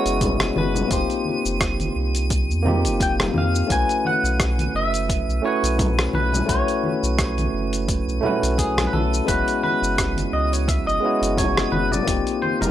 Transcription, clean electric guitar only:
0, 0, Header, 1, 2, 480
1, 0, Start_track
1, 0, Tempo, 697674
1, 625, Time_signature, 4, 2, 24, 8
1, 8744, End_track
2, 0, Start_track
2, 0, Title_t, "Clean electric guitar"
2, 0, Program_c, 0, 27
2, 0, Note_on_c, 0, 73, 100
2, 396, Note_off_c, 0, 73, 0
2, 399, Note_on_c, 0, 71, 95
2, 637, Note_off_c, 0, 71, 0
2, 639, Note_on_c, 0, 72, 88
2, 1325, Note_off_c, 0, 72, 0
2, 2082, Note_on_c, 0, 79, 106
2, 2144, Note_off_c, 0, 79, 0
2, 2324, Note_on_c, 0, 77, 99
2, 2556, Note_off_c, 0, 77, 0
2, 2559, Note_on_c, 0, 80, 117
2, 2796, Note_off_c, 0, 80, 0
2, 2799, Note_on_c, 0, 78, 118
2, 3271, Note_off_c, 0, 78, 0
2, 3274, Note_on_c, 0, 76, 108
2, 3750, Note_off_c, 0, 76, 0
2, 3753, Note_on_c, 0, 73, 94
2, 4202, Note_off_c, 0, 73, 0
2, 4230, Note_on_c, 0, 71, 95
2, 4451, Note_off_c, 0, 71, 0
2, 4465, Note_on_c, 0, 73, 103
2, 5907, Note_on_c, 0, 68, 90
2, 5948, Note_off_c, 0, 73, 0
2, 6089, Note_off_c, 0, 68, 0
2, 6103, Note_on_c, 0, 71, 63
2, 6145, Note_on_c, 0, 69, 91
2, 6146, Note_off_c, 0, 71, 0
2, 6368, Note_off_c, 0, 69, 0
2, 6386, Note_on_c, 0, 71, 97
2, 6609, Note_off_c, 0, 71, 0
2, 6629, Note_on_c, 0, 71, 106
2, 7106, Note_off_c, 0, 71, 0
2, 7109, Note_on_c, 0, 75, 96
2, 7244, Note_off_c, 0, 75, 0
2, 7244, Note_on_c, 0, 73, 84
2, 7350, Note_off_c, 0, 73, 0
2, 7350, Note_on_c, 0, 76, 101
2, 7477, Note_off_c, 0, 76, 0
2, 7480, Note_on_c, 0, 75, 101
2, 7828, Note_off_c, 0, 75, 0
2, 7831, Note_on_c, 0, 73, 94
2, 8060, Note_off_c, 0, 73, 0
2, 8063, Note_on_c, 0, 71, 88
2, 8199, Note_off_c, 0, 71, 0
2, 8199, Note_on_c, 0, 74, 94
2, 8544, Note_off_c, 0, 74, 0
2, 8547, Note_on_c, 0, 72, 94
2, 8677, Note_off_c, 0, 72, 0
2, 8679, Note_on_c, 0, 70, 86
2, 8744, Note_off_c, 0, 70, 0
2, 8744, End_track
0, 0, End_of_file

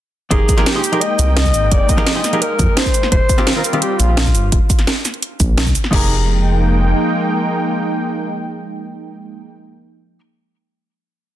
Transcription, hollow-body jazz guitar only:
0, 0, Header, 1, 2, 480
1, 0, Start_track
1, 0, Key_signature, -4, "minor"
1, 0, Tempo, 350877
1, 427, Time_signature, 4, 2, 24, 8
1, 15534, End_track
2, 0, Start_track
2, 0, Title_t, "Hollow-body jazz guitar"
2, 0, Program_c, 0, 26
2, 417, Note_on_c, 0, 53, 104
2, 425, Note_on_c, 0, 63, 92
2, 426, Note_on_c, 0, 67, 97
2, 431, Note_on_c, 0, 68, 98
2, 438, Note_on_c, 0, 70, 113
2, 735, Note_off_c, 0, 53, 0
2, 737, Note_off_c, 0, 63, 0
2, 739, Note_off_c, 0, 67, 0
2, 742, Note_off_c, 0, 68, 0
2, 744, Note_off_c, 0, 70, 0
2, 774, Note_on_c, 0, 53, 100
2, 786, Note_on_c, 0, 63, 92
2, 786, Note_on_c, 0, 67, 92
2, 789, Note_on_c, 0, 68, 92
2, 795, Note_on_c, 0, 70, 113
2, 993, Note_off_c, 0, 53, 0
2, 995, Note_off_c, 0, 63, 0
2, 997, Note_off_c, 0, 67, 0
2, 1000, Note_off_c, 0, 68, 0
2, 1002, Note_off_c, 0, 70, 0
2, 1017, Note_on_c, 0, 53, 87
2, 1024, Note_on_c, 0, 63, 79
2, 1026, Note_on_c, 0, 67, 78
2, 1036, Note_on_c, 0, 68, 80
2, 1036, Note_on_c, 0, 72, 96
2, 1091, Note_off_c, 0, 53, 0
2, 1093, Note_off_c, 0, 63, 0
2, 1095, Note_off_c, 0, 67, 0
2, 1098, Note_off_c, 0, 68, 0
2, 1100, Note_off_c, 0, 72, 0
2, 1257, Note_on_c, 0, 53, 84
2, 1262, Note_on_c, 0, 63, 81
2, 1270, Note_on_c, 0, 67, 78
2, 1271, Note_on_c, 0, 68, 79
2, 1280, Note_on_c, 0, 70, 91
2, 1371, Note_off_c, 0, 53, 0
2, 1374, Note_off_c, 0, 63, 0
2, 1376, Note_off_c, 0, 67, 0
2, 1378, Note_off_c, 0, 68, 0
2, 1381, Note_off_c, 0, 70, 0
2, 2699, Note_on_c, 0, 53, 100
2, 2706, Note_on_c, 0, 63, 93
2, 2712, Note_on_c, 0, 67, 94
2, 2712, Note_on_c, 0, 68, 89
2, 2718, Note_on_c, 0, 70, 108
2, 2915, Note_off_c, 0, 53, 0
2, 2917, Note_off_c, 0, 63, 0
2, 2919, Note_off_c, 0, 67, 0
2, 2921, Note_off_c, 0, 68, 0
2, 2924, Note_off_c, 0, 70, 0
2, 2937, Note_on_c, 0, 53, 88
2, 2949, Note_on_c, 0, 63, 80
2, 2949, Note_on_c, 0, 67, 83
2, 2955, Note_on_c, 0, 68, 78
2, 2959, Note_on_c, 0, 72, 94
2, 3011, Note_off_c, 0, 53, 0
2, 3014, Note_off_c, 0, 63, 0
2, 3017, Note_off_c, 0, 67, 0
2, 3018, Note_off_c, 0, 68, 0
2, 3021, Note_off_c, 0, 72, 0
2, 3180, Note_on_c, 0, 53, 85
2, 3189, Note_on_c, 0, 63, 82
2, 3192, Note_on_c, 0, 68, 78
2, 3193, Note_on_c, 0, 67, 78
2, 3199, Note_on_c, 0, 70, 94
2, 3293, Note_off_c, 0, 53, 0
2, 3295, Note_off_c, 0, 63, 0
2, 3297, Note_off_c, 0, 67, 0
2, 3299, Note_off_c, 0, 68, 0
2, 3302, Note_off_c, 0, 70, 0
2, 4620, Note_on_c, 0, 51, 97
2, 4626, Note_on_c, 0, 60, 89
2, 4632, Note_on_c, 0, 65, 92
2, 4638, Note_on_c, 0, 67, 112
2, 4835, Note_off_c, 0, 51, 0
2, 4838, Note_off_c, 0, 60, 0
2, 4841, Note_off_c, 0, 65, 0
2, 4844, Note_off_c, 0, 67, 0
2, 4862, Note_on_c, 0, 51, 84
2, 4868, Note_on_c, 0, 60, 81
2, 4874, Note_on_c, 0, 65, 80
2, 4882, Note_on_c, 0, 70, 99
2, 4933, Note_off_c, 0, 51, 0
2, 4936, Note_off_c, 0, 60, 0
2, 4939, Note_off_c, 0, 65, 0
2, 4942, Note_off_c, 0, 70, 0
2, 5100, Note_on_c, 0, 51, 90
2, 5107, Note_on_c, 0, 60, 81
2, 5112, Note_on_c, 0, 65, 81
2, 5118, Note_on_c, 0, 67, 99
2, 5212, Note_off_c, 0, 51, 0
2, 5216, Note_off_c, 0, 60, 0
2, 5218, Note_off_c, 0, 65, 0
2, 5221, Note_off_c, 0, 67, 0
2, 8081, Note_on_c, 0, 53, 87
2, 8095, Note_on_c, 0, 63, 82
2, 8108, Note_on_c, 0, 67, 84
2, 8124, Note_on_c, 0, 68, 84
2, 8138, Note_on_c, 0, 70, 97
2, 13931, Note_off_c, 0, 53, 0
2, 13938, Note_off_c, 0, 63, 0
2, 13945, Note_off_c, 0, 67, 0
2, 13953, Note_off_c, 0, 68, 0
2, 13960, Note_off_c, 0, 70, 0
2, 15534, End_track
0, 0, End_of_file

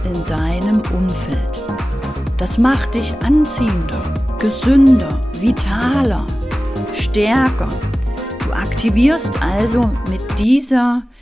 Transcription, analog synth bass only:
0, 0, Header, 1, 2, 480
1, 0, Start_track
1, 0, Key_signature, -4, "major"
1, 0, Tempo, 472441
1, 1344, Time_signature, 4, 2, 24, 8
1, 10605, End_track
2, 0, Start_track
2, 0, Title_t, "Analog synth bass"
2, 0, Program_c, 0, 38
2, 34, Note_on_c, 0, 32, 86
2, 105, Note_off_c, 0, 32, 0
2, 143, Note_on_c, 0, 32, 101
2, 227, Note_off_c, 0, 32, 0
2, 273, Note_on_c, 0, 32, 93
2, 561, Note_off_c, 0, 32, 0
2, 753, Note_on_c, 0, 41, 41
2, 842, Note_off_c, 0, 41, 0
2, 864, Note_on_c, 0, 41, 80
2, 947, Note_off_c, 0, 41, 0
2, 1103, Note_on_c, 0, 32, 93
2, 1265, Note_off_c, 0, 32, 0
2, 1344, Note_on_c, 0, 37, 99
2, 1428, Note_off_c, 0, 37, 0
2, 1713, Note_on_c, 0, 44, 95
2, 1784, Note_off_c, 0, 44, 0
2, 1952, Note_on_c, 0, 37, 88
2, 2024, Note_off_c, 0, 37, 0
2, 2063, Note_on_c, 0, 37, 102
2, 2147, Note_off_c, 0, 37, 0
2, 2193, Note_on_c, 0, 37, 92
2, 2481, Note_off_c, 0, 37, 0
2, 2673, Note_on_c, 0, 44, 42
2, 2762, Note_off_c, 0, 44, 0
2, 2783, Note_on_c, 0, 44, 79
2, 2867, Note_off_c, 0, 44, 0
2, 3024, Note_on_c, 0, 39, 98
2, 3185, Note_off_c, 0, 39, 0
2, 3263, Note_on_c, 0, 39, 92
2, 3347, Note_off_c, 0, 39, 0
2, 3633, Note_on_c, 0, 34, 92
2, 3705, Note_off_c, 0, 34, 0
2, 3873, Note_on_c, 0, 39, 86
2, 3945, Note_off_c, 0, 39, 0
2, 3984, Note_on_c, 0, 39, 96
2, 4067, Note_off_c, 0, 39, 0
2, 4113, Note_on_c, 0, 39, 94
2, 4401, Note_off_c, 0, 39, 0
2, 4594, Note_on_c, 0, 37, 42
2, 4682, Note_off_c, 0, 37, 0
2, 4704, Note_on_c, 0, 37, 82
2, 4787, Note_off_c, 0, 37, 0
2, 4945, Note_on_c, 0, 39, 97
2, 5106, Note_off_c, 0, 39, 0
2, 5183, Note_on_c, 0, 41, 95
2, 5267, Note_off_c, 0, 41, 0
2, 5553, Note_on_c, 0, 36, 93
2, 5625, Note_off_c, 0, 36, 0
2, 5794, Note_on_c, 0, 41, 88
2, 5865, Note_off_c, 0, 41, 0
2, 5903, Note_on_c, 0, 41, 100
2, 5987, Note_off_c, 0, 41, 0
2, 6032, Note_on_c, 0, 41, 92
2, 6320, Note_off_c, 0, 41, 0
2, 6384, Note_on_c, 0, 29, 87
2, 6468, Note_off_c, 0, 29, 0
2, 6513, Note_on_c, 0, 29, 77
2, 6801, Note_off_c, 0, 29, 0
2, 6864, Note_on_c, 0, 44, 96
2, 6947, Note_off_c, 0, 44, 0
2, 7103, Note_on_c, 0, 32, 94
2, 7187, Note_off_c, 0, 32, 0
2, 7472, Note_on_c, 0, 39, 92
2, 7544, Note_off_c, 0, 39, 0
2, 7714, Note_on_c, 0, 32, 84
2, 7785, Note_off_c, 0, 32, 0
2, 7823, Note_on_c, 0, 32, 101
2, 7907, Note_off_c, 0, 32, 0
2, 7952, Note_on_c, 0, 32, 96
2, 8240, Note_off_c, 0, 32, 0
2, 8434, Note_on_c, 0, 41, 44
2, 8522, Note_off_c, 0, 41, 0
2, 8544, Note_on_c, 0, 41, 79
2, 8627, Note_off_c, 0, 41, 0
2, 8784, Note_on_c, 0, 32, 95
2, 8945, Note_off_c, 0, 32, 0
2, 9024, Note_on_c, 0, 37, 94
2, 9107, Note_off_c, 0, 37, 0
2, 9395, Note_on_c, 0, 44, 94
2, 9465, Note_off_c, 0, 44, 0
2, 9633, Note_on_c, 0, 37, 86
2, 9705, Note_off_c, 0, 37, 0
2, 9746, Note_on_c, 0, 37, 105
2, 9828, Note_off_c, 0, 37, 0
2, 9873, Note_on_c, 0, 37, 96
2, 10161, Note_off_c, 0, 37, 0
2, 10354, Note_on_c, 0, 44, 40
2, 10442, Note_off_c, 0, 44, 0
2, 10464, Note_on_c, 0, 44, 80
2, 10547, Note_off_c, 0, 44, 0
2, 10605, End_track
0, 0, End_of_file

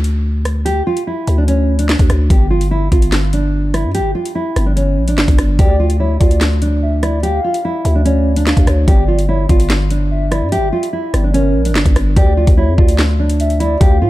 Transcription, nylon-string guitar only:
0, 0, Header, 1, 2, 480
1, 0, Start_track
1, 0, Key_signature, -1, "minor"
1, 0, Tempo, 410959
1, 769, Time_signature, 4, 2, 24, 8
1, 16461, End_track
2, 0, Start_track
2, 0, Title_t, "Nylon-string guitar"
2, 0, Program_c, 0, 24
2, 764, Note_on_c, 0, 67, 107
2, 972, Note_off_c, 0, 67, 0
2, 1013, Note_on_c, 0, 65, 90
2, 1217, Note_off_c, 0, 65, 0
2, 1251, Note_on_c, 0, 64, 85
2, 1589, Note_off_c, 0, 64, 0
2, 1610, Note_on_c, 0, 62, 78
2, 1712, Note_off_c, 0, 62, 0
2, 1725, Note_on_c, 0, 61, 86
2, 2065, Note_off_c, 0, 61, 0
2, 2092, Note_on_c, 0, 62, 79
2, 2654, Note_off_c, 0, 62, 0
2, 2689, Note_on_c, 0, 67, 91
2, 2894, Note_off_c, 0, 67, 0
2, 2926, Note_on_c, 0, 65, 78
2, 3133, Note_off_c, 0, 65, 0
2, 3167, Note_on_c, 0, 64, 85
2, 3373, Note_off_c, 0, 64, 0
2, 3411, Note_on_c, 0, 65, 85
2, 3862, Note_off_c, 0, 65, 0
2, 3894, Note_on_c, 0, 62, 76
2, 4343, Note_off_c, 0, 62, 0
2, 4365, Note_on_c, 0, 64, 80
2, 4572, Note_off_c, 0, 64, 0
2, 4608, Note_on_c, 0, 67, 102
2, 4814, Note_off_c, 0, 67, 0
2, 4846, Note_on_c, 0, 65, 84
2, 5052, Note_off_c, 0, 65, 0
2, 5084, Note_on_c, 0, 64, 81
2, 5425, Note_off_c, 0, 64, 0
2, 5447, Note_on_c, 0, 62, 80
2, 5550, Note_off_c, 0, 62, 0
2, 5563, Note_on_c, 0, 61, 95
2, 5904, Note_off_c, 0, 61, 0
2, 5936, Note_on_c, 0, 62, 72
2, 6497, Note_off_c, 0, 62, 0
2, 6533, Note_on_c, 0, 67, 102
2, 6737, Note_off_c, 0, 67, 0
2, 6771, Note_on_c, 0, 65, 84
2, 6976, Note_off_c, 0, 65, 0
2, 7007, Note_on_c, 0, 64, 87
2, 7213, Note_off_c, 0, 64, 0
2, 7245, Note_on_c, 0, 65, 89
2, 7698, Note_off_c, 0, 65, 0
2, 7733, Note_on_c, 0, 62, 75
2, 8182, Note_off_c, 0, 62, 0
2, 8207, Note_on_c, 0, 64, 81
2, 8413, Note_off_c, 0, 64, 0
2, 8445, Note_on_c, 0, 67, 105
2, 8652, Note_off_c, 0, 67, 0
2, 8693, Note_on_c, 0, 65, 84
2, 8897, Note_off_c, 0, 65, 0
2, 8933, Note_on_c, 0, 64, 82
2, 9269, Note_off_c, 0, 64, 0
2, 9290, Note_on_c, 0, 62, 78
2, 9392, Note_off_c, 0, 62, 0
2, 9406, Note_on_c, 0, 61, 84
2, 9746, Note_off_c, 0, 61, 0
2, 9772, Note_on_c, 0, 62, 78
2, 10334, Note_off_c, 0, 62, 0
2, 10369, Note_on_c, 0, 67, 91
2, 10574, Note_off_c, 0, 67, 0
2, 10606, Note_on_c, 0, 65, 81
2, 10813, Note_off_c, 0, 65, 0
2, 10847, Note_on_c, 0, 64, 86
2, 11053, Note_off_c, 0, 64, 0
2, 11090, Note_on_c, 0, 65, 87
2, 11541, Note_off_c, 0, 65, 0
2, 11573, Note_on_c, 0, 62, 74
2, 12022, Note_off_c, 0, 62, 0
2, 12044, Note_on_c, 0, 64, 80
2, 12251, Note_off_c, 0, 64, 0
2, 12288, Note_on_c, 0, 67, 109
2, 12494, Note_off_c, 0, 67, 0
2, 12527, Note_on_c, 0, 65, 87
2, 12733, Note_off_c, 0, 65, 0
2, 12765, Note_on_c, 0, 64, 83
2, 13105, Note_off_c, 0, 64, 0
2, 13127, Note_on_c, 0, 62, 82
2, 13231, Note_off_c, 0, 62, 0
2, 13243, Note_on_c, 0, 61, 97
2, 13584, Note_off_c, 0, 61, 0
2, 13616, Note_on_c, 0, 62, 72
2, 14176, Note_off_c, 0, 62, 0
2, 14213, Note_on_c, 0, 67, 102
2, 14417, Note_off_c, 0, 67, 0
2, 14450, Note_on_c, 0, 65, 85
2, 14655, Note_off_c, 0, 65, 0
2, 14686, Note_on_c, 0, 64, 89
2, 14892, Note_off_c, 0, 64, 0
2, 14924, Note_on_c, 0, 65, 91
2, 15377, Note_off_c, 0, 65, 0
2, 15412, Note_on_c, 0, 62, 76
2, 15862, Note_off_c, 0, 62, 0
2, 15885, Note_on_c, 0, 64, 83
2, 16092, Note_off_c, 0, 64, 0
2, 16124, Note_on_c, 0, 67, 110
2, 16331, Note_off_c, 0, 67, 0
2, 16371, Note_on_c, 0, 65, 89
2, 16461, Note_off_c, 0, 65, 0
2, 16461, End_track
0, 0, End_of_file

